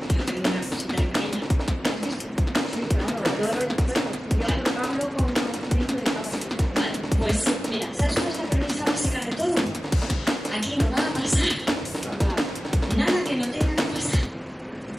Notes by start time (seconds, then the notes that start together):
0.02 snare
0.10 kick, closed hi-hat
0.19 snare
0.27 snare, closed hi-hat
0.37 closed hi-hat
0.45 snare, closed hi-hat
0.54 snare
0.62 closed hi-hat, open hi-hat
0.72 snare
0.80 closed hi-hat
0.89 snare
0.97 kick, snare, closed hi-hat
1.15 snare, closed hi-hat
1.24 snare
1.33 snare, closed hi-hat
1.42 snare
1.50 kick, closed hi-hat
1.59 snare
1.68 kick, snare, closed hi-hat
1.85 snare, closed hi-hat
2.03 snare, closed hi-hat
2.12 snare
2.20 closed hi-hat
2.38 kick, closed hi-hat
2.47 snare
2.55 snare, closed hi-hat
2.65 snare
2.73 snare, closed hi-hat
2.82 snare
2.90 kick, closed hi-hat
3.00 snare
3.08 snare, closed hi-hat
3.17 closed hi-hat
3.26 snare, closed hi-hat
3.35 snare
3.43 closed hi-hat, open hi-hat
3.53 snare
3.61 closed hi-hat
3.70 snare
3.78 kick, snare, closed hi-hat
3.96 snare, closed hi-hat
4.05 snare
4.13 snare, closed hi-hat
4.31 kick, closed hi-hat
4.40 snare
4.48 kick, snare, closed hi-hat
4.66 snare, closed hi-hat
4.84 snare, closed hi-hat
4.93 snare
5.01 closed hi-hat
5.19 kick, closed hi-hat
5.28 snare
5.36 snare, closed hi-hat
5.46 snare
5.54 snare, closed hi-hat
5.63 snare
5.71 kick, closed hi-hat
5.81 snare
5.89 snare, closed hi-hat
5.98 closed hi-hat
6.06 snare, closed hi-hat
6.16 snare
6.24 closed hi-hat, open hi-hat
6.33 snare
6.41 closed hi-hat
6.51 snare
6.59 kick, snare, closed hi-hat
6.76 snare, closed hi-hat
6.86 snare
6.94 snare, closed hi-hat
7.03 snare
7.12 kick, closed hi-hat
7.21 snare
7.29 kick, snare, closed hi-hat
7.47 snare, closed hi-hat
7.64 snare, closed hi-hat
7.74 snare
7.82 closed hi-hat
7.99 kick, closed hi-hat
8.09 snare
8.17 snare, closed hi-hat
8.26 snare
8.34 snare, closed hi-hat
8.44 snare
8.52 kick, closed hi-hat
8.61 snare
8.69 snare, closed hi-hat
8.79 closed hi-hat
8.87 snare, closed hi-hat
8.96 snare
9.04 kick, closed hi-hat, open hi-hat
9.22 closed hi-hat
9.31 snare
9.40 closed hi-hat
9.57 snare, closed hi-hat
9.66 closed hi-hat
9.75 snare, closed hi-hat
9.84 snare
9.92 kick, closed hi-hat, crash, ride
10.02 snare
10.10 kick, snare, closed hi-hat, ride
10.27 snare, closed hi-hat, ride
10.45 snare, closed hi-hat, ride
10.63 closed hi-hat, ride
10.80 kick, snare, closed hi-hat, ride
10.98 snare, closed hi-hat, ride
11.07 snare
11.15 snare, closed hi-hat, ride
11.25 snare
11.33 kick, closed hi-hat, ride
11.42 snare
11.50 snare, closed hi-hat, ride
11.60 closed hi-hat
11.68 snare, closed hi-hat, ride
11.77 snare
11.85 closed hi-hat, open hi-hat, ride
11.95 snare
12.03 closed hi-hat, ride
12.12 snare
12.20 kick, snare, closed hi-hat, ride
12.30 snare
12.38 snare, closed hi-hat, ride
12.47 snare
12.55 closed hi-hat, ride
12.65 snare
12.73 kick, closed hi-hat, ride
12.82 snare
12.90 kick, snare, closed hi-hat, ride
13.08 snare, closed hi-hat, ride
13.26 snare, closed hi-hat, ride
13.43 closed hi-hat, ride
13.61 kick, snare, closed hi-hat, ride
13.78 snare, closed hi-hat, ride
13.87 snare
13.96 snare, closed hi-hat, ride
14.05 snare
14.13 kick, closed hi-hat, ride